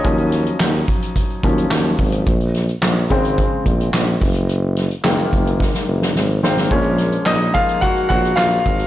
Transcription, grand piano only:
X:1
M:4/4
L:1/8
Q:1/4=108
K:Gblyd
V:1 name="Grand piano"
[Ee]4- [Ee] z3 | z8 | z6 z [Cc] | [Dd]2 [Ee] [Ff] [Gg] [Gg] [Ff]2 |]
V:2 name="Grand piano" clef=bass
[F,G,D]4- [F,G,D] [F,G,D] z2 | z3 [D,A,C]3 z2 | z2 [E,A,B,]3 z2 [E,A,B,] | [F,A,B,]3 [F,A,B,] z4 |]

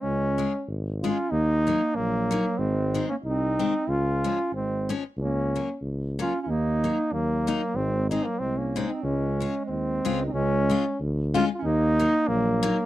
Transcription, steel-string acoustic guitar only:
X:1
M:2/4
L:1/8
Q:"Swing" 1/4=93
K:Db
V:1 name="Steel-string acoustic guitar"
z [A,DF] z [A,DF] | z [G,B,E] z [G,B,E] | z [E,A,C] z [E,A,C] | z [F,A,D] z [F,A,D] |
z [G,B,D] z [G,B,D] | z [G,B,E] z [G,B,E] | z [A,CE] z [A,CE] | z [A,DF] z [A,DF] |
z [A,DF] z [A,DF] | z [G,B,E] z [G,B,E] |]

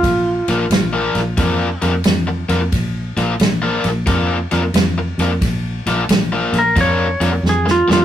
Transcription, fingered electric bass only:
X:1
M:4/4
L:1/8
Q:"Swing" 1/4=89
K:Bb
V:1 name="Fingered electric bass" clef=bass
B,,, B,,, B,,, B,,, F,, F,, F,, F,, | B,,, B,,, B,,, B,,, F,, F,, F,, F,, | B,,, B,,, B,,, B,,, F,, F,, F,, F,, |]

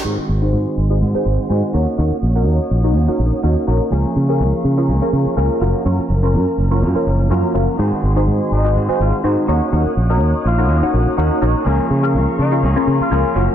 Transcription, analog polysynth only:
X:1
M:4/4
L:1/16
Q:"Swing 16ths" 1/4=124
K:Abmix
V:1 name="Analog polysynth"
[EGAc]2 z [EGAc]4 [EGAc]2 [EGAc]3 [EGAc]2 [EGBd]2 | [EGBd]2 z [EGBd]4 [EGBd]2 [EGBd]3 [EGBd]2 [EGBd]2 | [DFAB]2 z [DFAB]4 [DFAB]2 [DFAB]3 [DFAB]2 [DFGB]2 | [DFGB]2 z [DFB]4 [DFGB]2 [DFB]3 [DFGB]2 [DFGB]2 |
[EGAc]2 z [EGAc]4 [EGAc]2 [EGAc]3 [EGAc]2 [EGBd]2 | [EGBd]2 z [EGBd]4 [EGBd]2 [EGBd]3 [EGBd]2 [EGBd]2 | [DFAB]2 z [DFAB]4 [DFAB]2 [DFAB]3 [DFAB]2 [DFGB]2 |]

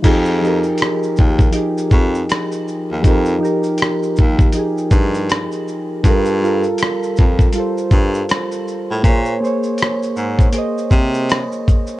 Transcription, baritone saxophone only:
X:1
M:4/4
L:1/16
Q:"Swing 16ths" 1/4=80
K:Fm
V:1 name="Baritone saxophone" clef=bass
F,,4 z2 E,,2 z2 F,,2 z3 E,, | F,,2 z4 E,,2 z2 G,,3 z3 | G,,4 z2 F,,2 z2 G,,2 z3 =A,, | B,,2 z4 A,,2 z2 C,3 z3 |]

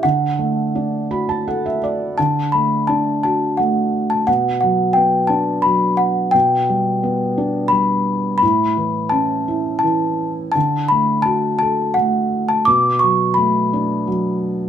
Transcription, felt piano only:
X:1
M:3/4
L:1/16
Q:1/4=86
K:D
V:1 name="Felt piano"
z6 b a f e d2 | z12 | z12 | z12 |
z12 | z12 | z12 |]
V:2 name="Felt piano"
D,2 A,2 D2 F2 A4 | D,2 A,2 D2 F2 A,4 | B,,2 F,2 B,2 D2 F,4 | B,,2 G,2 B,2 D2 G,4 |
A,,2 E,2 C2 E2 E,4 | D,2 A,2 F2 A2 A,4 | B,,2 F,2 A,2 D2 F,4 |]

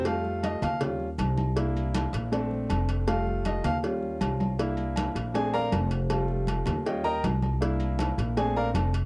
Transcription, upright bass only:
X:1
M:4/4
L:1/8
Q:1/4=159
K:F
V:1 name="Upright bass" clef=bass
F,,3 _E,,3 C,,2- | C,,3 B,,,3 F,,,2- | F,,,3 _E,,3 C,,2- | C,,3 B,,,3 F,,,2- |
F,,,3 _E,,3 C,,2- | C,,3 B,,,3 F,,,2 |]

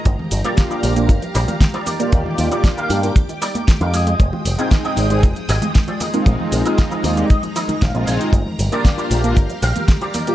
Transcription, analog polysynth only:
X:1
M:4/4
L:1/16
Q:1/4=116
K:Gphr
V:1 name="Analog polysynth"
z3 [B,DFG]4 [B,DFB] z6 z [B,FGd]- | [B,FGd]3 [B,FGd]4 [B,DFB] z8 | z3 [A,CEg]4 [A,CEA] z6 z [A,CEF]- | [A,CEF]3 [A,CEF]4 [A,CEG] z4 z [A,CEF]3 |
z3 [B,DFG]4 [B,DFB] z6 z [B,FGd] |]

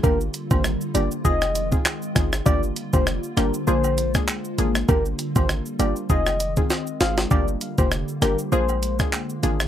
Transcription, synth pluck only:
X:1
M:4/4
L:1/16
Q:"Swing 16ths" 1/4=99
K:Gphr
V:1 name="Synth pluck"
[B,DFG]3 [B,DFG]3 [B,DFG]2 [CEFA] z2 [CEFA] z2 [CEFA] z | [B,DFG]3 [B,DFG]3 [B,DFG]2 [B,DFA] z2 [B,DFA] z2 [B,DFA] z | [B,DFG]3 [B,DFG]3 [B,DFG]2 [CEFA] z2 [CEFA] z2 [CEFA] z | [B,DFG]3 [B,DFG]3 [B,DFG]2 [B,DFA] z2 [B,DFA] z2 [B,DFA] z |]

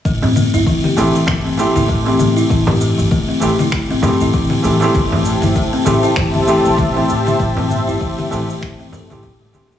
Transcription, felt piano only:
X:1
M:4/4
L:1/16
Q:"Swing 16ths" 1/4=98
K:Am
V:1 name="Felt piano"
z6 [E,A,CG]4 [E,A,CG]3 [E,A,CG]3- | [E,A,CG]6 [E,A,CG] z3 [E,A,CG]4 [E,A,CG] [E,A,CG]- | [E,A,CG]6 [E,A,CG]4 [E,A,CG]3 [E,A,CG]3- | [E,A,CG]6 [E,A,CG] z4 [E,A,CG]3 [E,A,CG]2 |]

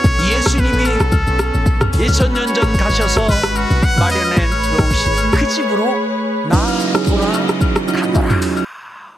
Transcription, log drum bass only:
X:1
M:4/4
L:1/16
Q:"Swing 16ths" 1/4=111
K:C#m
V:1 name="Log drum bass" clef=bass
B,,,3 B,,,2 A,,,2 B,,, C,, B,,,2 A,,, B,,,2 B,,, C,, | z3 G,,,2 G,,,2 F,,, G,,,3 B,,, z4 | A,,,3 A,,,2 G,,,2 A,,, z8 | z16 |]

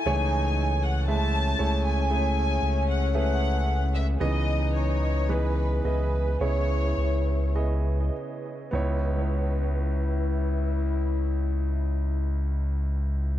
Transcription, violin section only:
X:1
M:4/4
L:1/16
Q:1/4=53
K:C#m
V:1 name="Violin section"
g3 f a3 g4 f f3 e | d2 c2 B2 B2 c4 z4 | z16 |]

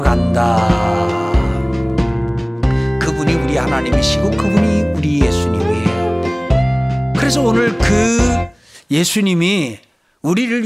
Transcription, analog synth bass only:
X:1
M:4/4
L:1/8
Q:"Swing" 1/4=93
K:F
V:1 name="Analog synth bass" clef=bass
F,,4 C,,4 | C,,2 C,,2 D,,2 E,,2 | F,,4 C,,4 | F,,, F,,, z6 |]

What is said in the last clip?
간다. 그분이 우리 하나님이시고 그분이 우리 예수님이에요. 그래서 오늘 그 예수님이 우리를